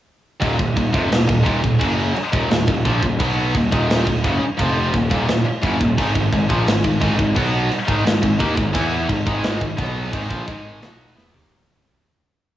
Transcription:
0.41 picked electric bass D#1, distorted electric guitar D#2 A#2, kick, crash
0.59 picked electric bass D#1, distorted electric guitar D#2 A#2, kick
0.76 picked electric bass D#1, distorted electric guitar D#2 A#2, kick, crash
0.93 picked electric bass F1, distorted electric guitar F2 C3, kick
1.10 picked electric bass D#1, distorted electric guitar D#2 A#2, snare, crash
1.27 picked electric bass D#1, distorted electric guitar D#2 A#2, kick
1.43 picked electric bass D#1, distorted electric guitar D#2 A#2, kick, crash
1.61 picked electric bass D#1, distorted electric guitar D#2 A#2, kick
1.79 picked electric bass F#1, distorted electric guitar F#2 C#3 F#3, kick, crash
2.15 muted distorted electric guitar stroke, muted picked electric bass stroke, crash
2.32 picked electric bass D#1, distorted electric guitar D#2 A#2, kick
2.49 picked electric bass D#1, distorted electric guitar D#2 A#2, snare, crash
2.67 picked electric bass D#1, distorted electric guitar D#2 A#2, kick
2.85 picked electric bass A#1, distorted electric guitar A#2 F3, kick, crash
3.02 picked electric bass D#1, distorted electric guitar D#2 A#2, kick
3.19 picked electric bass B1, distorted electric guitar B2 F#3 B3, kick, crash
3.54 picked electric bass D#1, distorted electric guitar D#2 A#2, kick, crash
3.71 picked electric bass D#1, distorted electric guitar D#2 A#2 D#3, kick
3.90 snare, crash
4.06 picked electric bass D#1, distorted electric guitar D#2 A#2, kick
4.24 picked electric bass F#1, distorted electric guitar F#2 C#3, kick, crash
4.41 muted distorted electric guitar stroke, muted picked electric bass stroke
4.57 picked electric bass F1, distorted electric guitar F2 C3 F3, kick, crash
4.93 picked electric bass D#1, distorted electric guitar D#2 A#2, kick, crash
5.10 picked electric bass D#1, distorted electric guitar D#2 A#2, kick
5.27 picked electric bass D#1, distorted electric guitar D#2 A#2, snare, crash
5.45 muted distorted electric guitar stroke, muted picked electric bass stroke
5.62 picked electric bass F#1, distorted electric guitar F#2 C#3, kick, crash
5.79 picked electric bass D#1, distorted electric guitar D#2 A#2, kick
5.98 picked electric bass G#1, distorted electric guitar G#2 D#3, kick, crash
6.14 picked electric bass G#1, distorted electric guitar G#2 D#3, kick
6.33 picked electric bass G#1, distorted electric guitar G#2 D#3, kick, crash
6.49 picked electric bass A#1, distorted electric guitar A#2 F3, kick
6.66 picked electric bass G#1, distorted electric guitar G#2 D#3, snare, crash
6.84 picked electric bass G#1, distorted electric guitar G#2 D#3, kick
7.00 picked electric bass G#1, distorted electric guitar G#2 D#3, kick, crash
7.17 picked electric bass G#1, distorted electric guitar G#2 D#3, kick
7.35 picked electric bass B1, distorted electric guitar B2 F#3 B3, kick, crash
7.71 muted distorted electric guitar stroke, muted picked electric bass stroke, crash
7.87 picked electric bass G#1, distorted electric guitar G#2 D#3, kick
8.05 picked electric bass G#1, distorted electric guitar G#2 D#3, snare, crash
8.22 picked electric bass G#1, distorted electric guitar G#2 D#3, kick
8.39 picked electric bass D#2, distorted electric guitar D#3 A#3, kick, crash
8.55 picked electric bass G#1, distorted electric guitar G#2 D#3, kick
8.73 picked electric bass E2, distorted electric guitar E3 B3 E4, kick, crash
9.08 picked electric bass G#1, distorted electric guitar G#2 D#3, kick, crash
9.26 picked electric bass G#1, distorted electric guitar G#2 D#3 G#3, kick
9.44 snare, crash
9.60 picked electric bass G#1, distorted electric guitar G#2 D#3, kick
9.77 picked electric bass B1, distorted electric guitar B2 F#3 B3, kick, crash
10.11 picked electric bass G#1, distorted electric guitar G#2 D#3, kick, crash
10.30 picked electric bass A#1, distorted electric guitar A#2 F3, kick
10.47 picked electric bass G#1, distorted electric guitar G#2 D#3 G#3, kick, crash
10.81 picked electric bass B1, distorted electric guitar B2 F#3 B3, snare, crash
11.15 picked electric bass E2, distorted electric guitar E3 B3, snare
11.33 picked electric bass D#2, distorted electric guitar D#3 A#3, floor tom

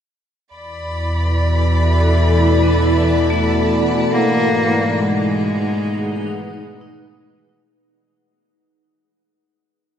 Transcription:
0.51 sub bass E2, synth drone B2 E3, ambient pad E4, violin section D5 B5
0.88 ambient pad A4
1.15 ambient pad D5
2.13 ambient pad F#5
2.63 vibraphone B3
3.30 vibraphone A3
4.10 sub bass G#2, cello A#3, ambient pad D#4
4.57 ambient pad G#4
4.65 vibraphone G#3
5.00 cello G#3
5.39 ambient pad B4
6.81 vibraphone D#4

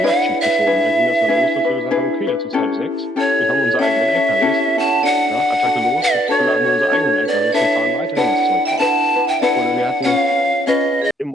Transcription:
0.03 ukulele D4 E4 G#4 B4, vibraphone D5, pan flute F#5
0.41 vibraphone B4, pan flute E5
0.66 ukulele D4 E4 G#4 B4
1.28 ukulele D4 E4 G#4 B4
1.65 ukulele D4 E4 B4
1.91 ukulele D4 E4 G#4 B4
2.27 ukulele D4 E4 B4
2.53 ukulele C#4 E4 G4 A4
3.16 ukulele C#4 E4 G4 A4, vibraphone A4, pan flute C#5
3.79 ukulele C#4 E4 G4 A4, vibraphone C#5, pan flute E5
4.15 ukulele C#4 E4 A4
4.41 ukulele C#4 E4 G4 A4
4.77 ukulele C#4 E4 A4, vibraphone F#5, pan flute A5
5.03 ukulele D4 F#4 A4, vibraphone D5, pan flute F#5
5.65 ukulele D4 F#4 A4
6.02 vibraphone B4, pan flute D5
6.28 ukulele D4 F#4 A4 C#5, vibraphone A4, pan flute D5
6.41 pan flute C#5
6.65 ukulele D4 F#4 C#5
6.92 ukulele D4 F#4 A4 C#5
7.25 ukulele F#4, vibraphone B4, pan flute D5
7.29 ukulele D4
7.52 ukulele D4 E4 A4 B4, vibraphone C#5, pan flute E5
8.15 ukulele D4 E4 A4 B4, vibraphone D5, pan flute F#5
8.65 vibraphone E5, pan flute G5
8.78 ukulele D4 E4 A4 B4, vibraphone F#5, pan flute A5
9.16 ukulele D4 E4 B4
9.27 vibraphone E5, pan flute G5
9.40 ukulele D4 E4 A4 B4, vibraphone D5, pan flute F#5
9.78 ukulele D4 E4 B4
10.03 ukulele C#4 F4 G#4 B4, vibraphone C#5, pan flute F#5
10.14 pan flute F5
10.66 ukulele C#4 F4 G#4 B4, vibraphone B4, pan flute D#5
11.02 vibraphone G#4, pan flute C#5

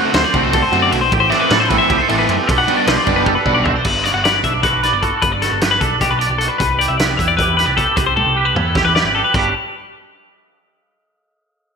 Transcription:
Already playing: overdriven electric guitar D3 A3 C4 F#4, clean electric guitar D3 F#4 C5
0.05 clean electric guitar E5
0.14 picked electric bass D2, clean electric guitar C5, snare, ride
0.24 clean electric guitar D5
0.34 picked electric bass C2, overdriven electric guitar D3 A3 C4 F#4, clean electric guitar A3 C4, kick, ride
0.44 clean electric guitar C5
0.53 picked electric bass C2, clean electric guitar D3 A4, kick, ride
0.63 clean electric guitar C5
0.72 picked electric bass F#2, clean electric guitar C3, overdriven electric guitar D3 A3 C4 F#4, ride
0.82 clean electric guitar D5
0.91 picked electric bass B1, clean electric guitar B2 E5, ride
1.01 clean electric guitar C5
1.12 picked electric bass A1, clean electric guitar A2 G4, kick, ride
1.20 clean electric guitar C5
1.30 overdriven electric guitar E3 A3 C4 E4, clean electric guitar D4 D5, snare, ride
1.40 clean electric guitar B4
1.50 picked electric bass A2, clean electric guitar A4, snare, ride
1.60 clean electric guitar C5
1.69 picked electric bass A1, overdriven electric guitar E3 A3 C4 E4, clean electric guitar A3 C4 B4, kick, ride
1.78 clean electric guitar E5
1.90 picked electric bass C2, clean electric guitar G4, kick, ride
1.98 clean electric guitar A4 C5
2.08 picked electric bass A1, clean electric guitar E3 D4 A4, overdriven electric guitar E3 A3 C4 E4, ride
2.19 clean electric guitar B4
2.28 picked electric bass F#2, clean electric guitar C4, ride
2.38 clean electric guitar G4
2.47 picked electric bass B1, clean electric guitar B2 G3 D4 F#4 A4, kick, ride
2.52 clean electric guitar B4
2.58 clean electric guitar F#5
2.67 overdriven electric guitar B2 G3 B3 D4, clean electric guitar F#4, ride
2.77 clean electric guitar D5
2.87 picked electric bass B1, clean electric guitar B4 C5, snare, ride
2.97 clean electric guitar D5
3.06 picked electric bass F#1, overdriven electric guitar B2 G3 B3 D4, clean electric guitar G3 D4, kick, ride
3.16 clean electric guitar B4
3.26 picked electric bass F#1, clean electric guitar G4 A4, kick
3.35 clean electric guitar B4
3.45 picked electric bass B1, clean electric guitar B2 F#4, overdriven electric guitar B2 G3 B3 D4, kick
3.55 clean electric guitar D5
3.64 picked electric bass B1, clean electric guitar C4 E5, floor tom
3.74 clean electric guitar D4 C5
3.84 picked electric bass G1, clean electric guitar G2 B4, kick, crash
4.04 clean electric guitar F#4 D5, snare, closed hi-hat
4.14 picked electric bass G1, clean electric guitar F#5
4.24 clean electric guitar B4 D5, snare, closed hi-hat
4.43 picked electric bass B1, clean electric guitar D4 E5, kick, closed hi-hat
4.54 clean electric guitar D5
4.63 clean electric guitar F#4 B4, kick, snare, closed hi-hat
4.72 picked electric bass B1
4.83 clean electric guitar B4 D5, snare, closed hi-hat
4.92 picked electric bass G1, clean electric guitar D5
5.02 clean electric guitar F#4 A4, kick, closed hi-hat
5.21 picked electric bass G1, clean electric guitar G2 B4, kick, closed hi-hat
5.32 clean electric guitar D5
5.42 clean electric guitar F#4 A4, snare, closed hi-hat
5.52 picked electric bass G1
5.61 clean electric guitar G4 B4, snare, closed hi-hat
5.71 clean electric guitar B4
5.81 picked electric bass B1, clean electric guitar D4 A4, kick, closed hi-hat
6.01 clean electric guitar F#4 G4, kick, snare, closed hi-hat
6.11 picked electric bass B1, clean electric guitar B4
6.19 clean electric guitar D5, closed hi-hat
6.30 picked electric bass B1
6.38 clean electric guitar F#4 A4, closed hi-hat
6.48 clean electric guitar B4
6.58 picked electric bass C2, clean electric guitar C3 B4, kick, closed hi-hat
6.79 clean electric guitar G4 D5, closed hi-hat
6.88 picked electric bass C2, clean electric guitar E5
6.97 clean electric guitar B4 D5, snare, closed hi-hat
7.17 picked electric bass E2, clean electric guitar E4 E5, kick, closed hi-hat
7.28 clean electric guitar D5
7.37 clean electric guitar G4 B4, kick, closed hi-hat
7.48 picked electric bass E2
7.57 clean electric guitar B4, snare, closed hi-hat
7.66 picked electric bass C2, clean electric guitar D5
7.77 clean electric guitar G4 A4, kick, closed hi-hat
7.96 picked electric bass C2, clean electric guitar C3 B4, kick, closed hi-hat
8.07 clean electric guitar C5
8.16 clean electric guitar G4 A4, high tom
8.26 picked electric bass C2
8.36 clean electric guitar G4 B4
8.45 clean electric guitar B4
8.55 picked electric bass E2, clean electric guitar E4 A4, mid tom
8.75 clean electric guitar G4, kick, snare
8.84 picked electric bass E2, clean electric guitar B4
8.95 clean electric guitar B4 D5, snare
9.03 picked electric bass G#1
9.15 clean electric guitar G4 A4
9.24 clean electric guitar B4
9.34 picked electric bass G1, clean electric guitar G2 G3 D4 F#4 G4 B4, kick, crash

